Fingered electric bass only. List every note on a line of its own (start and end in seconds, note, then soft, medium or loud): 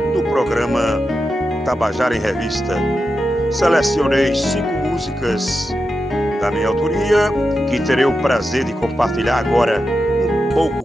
0.04 0.31 D#2 medium
0.46 0.64 C#2 medium
0.67 0.85 B1 medium
0.88 1.06 C#2 medium
1.09 1.27 D#2 medium
1.40 1.67 D#2 medium
1.71 1.98 E2 medium
2.13 2.31 D#2 loud
2.34 2.52 C#2 medium
2.55 2.90 C#2 medium
3.07 3.34 C#2 medium
3.38 3.65 C#2 medium
3.80 3.98 C#2 medium
4.01 4.19 B1 medium
4.22 4.40 A#1 medium
4.43 4.61 F#1 medium
4.75 5.01 F#1 medium
5.06 5.32 G#1 medium
5.48 5.65 F#1 loud
5.68 5.86 E1 medium
5.89 6.07 F#1 medium
6.11 6.28 C#2 medium
6.42 6.68 C#2 medium
6.73 6.91 D#2 medium
6.94 7.12 G#1 medium
7.15 7.33 F#1 medium
7.36 7.53 G#1 medium
7.57 7.75 D#2 medium
7.78 7.96 D#2 medium
8.09 8.35 D#2 medium
8.40 8.67 E2 medium
8.82 9.00 D#2 medium
9.03 9.21 C#2 medium
9.24 9.60 C#2 medium
9.76 10.03 C#2 medium
10.08 10.35 C#2 medium
10.50 10.68 C#2 medium
10.71 10.80 B1 medium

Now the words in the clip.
do programa Tabajara em Revista. Selecionei cinco músicas da minha autoria que terei o prazer de compartilhar agora um pouco